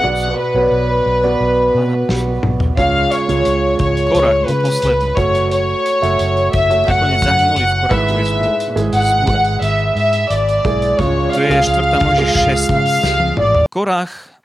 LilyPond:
<<
  \new Staff \with { instrumentName = "Violin section" } { \time 4/4 \key cis \phrygian \tempo 4 = 88 fis''8 b'2. r8 | eis''8 cis''4 cis''4 b'4 cis''8 | cis''4. e''8 fis''4. e''8~ | e''8 r8 fis''4 e''4 d''4 |
cis''8 eis''2 eis''4 d''8 | }
  \new Staff \with { instrumentName = "Upright piano" } { \time 4/4 \key cis \phrygian <b fis' d''>8 r16 <b fis' cis'' d''>8. r16 <b fis' d''>4. r8. | <gis eis' cis''>8 r16 <gis eis' cis''>4. r4 r16 <a fis' cis''>8~ | <a fis' cis''>8 r16 <a fis' e''>8. r16 <a fis' cis''>4. r16 <gis e' b'>8~ | <gis e' b'>8 r16 <gis e' gis'>4. r4 r16 <gis e' gis'>8 |
<gis eis' cis''>8 r16 <gis eis' gis'>8. r16 <gis eis' gis'>4. r8. | }
  \new Staff \with { instrumentName = "Upright piano" } { \clef bass \time 4/4 \key cis \phrygian b,4. r2 r8 | cis4. r2 r8 | r2. r8 gis,8~ | gis,4 r2. |
cis4. r2 r8 | }
  \new Staff \with { instrumentName = "Fingered electric bass" } { \clef bass \time 4/4 \key cis \phrygian b,,8 r16 b,,16 b,,8 b,,8 b,,8 b,8 b,,8 b,,8 | cis,8 r16 cis,16 cis,8 cis,8 cis,8 cis8 cis,8 fis,,8~ | fis,,8 r16 fis,,16 fis,,8 fis,,8 fis,,8 fis,8 fis,,8 gis,,8~ | gis,,8 r16 gis,,16 gis,,8 gis,,8 gis,,8 gis,8 gis,,8 b,,8 |
cis,8 r16 cis,16 cis,8 cis,8 cis,8 cis8 cis,8 a,,8 | }
  \new DrumStaff \with { instrumentName = "Drums" } \drummode { \time 4/4 r4 r4 r4 sn8 toml16 tomfh16 | <hh bd>8 hh16 hh16 hh8 <hh bd>16 hh16 hh8 hh16 hh16 hh16 hh16 <hh bd>16 hh16 | hh8 hh16 hh16 hh16 hh16 <hh bd>16 hh16 <hh bd>8 <hh bd>16 hh16 hh8 <hh bd>16 hh16 | hh16 hh16 hh16 hh16 hh8 <hh bd>16 hh16 hh16 hh16 hh16 hh16 hh16 hh16 <hh bd>16 hh16 |
<hh bd>8 hh16 hh16 hh8 <hh bd>16 hh16 <hh bd>16 hh16 <hh bd>16 hh16 sn16 tommh16 toml16 tomfh16 | }
>>